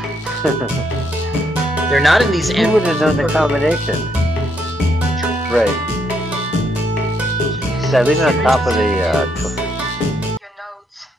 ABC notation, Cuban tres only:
X:1
M:4/4
L:1/8
Q:1/4=138
K:Am
V:1 name="Cuban tres"
z B2 E2 A2 B, | B,2 D2 E D2 A- | A B2 E2 A2 B, | B,2 D2 E D2 A- |
A B2 E2 A2 B, | B,2 D2 E D2 A |]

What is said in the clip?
They're not in these Who would have known the combination? Did you move Right. Yes. Did I leave it on top of the uh, tw- Your notes,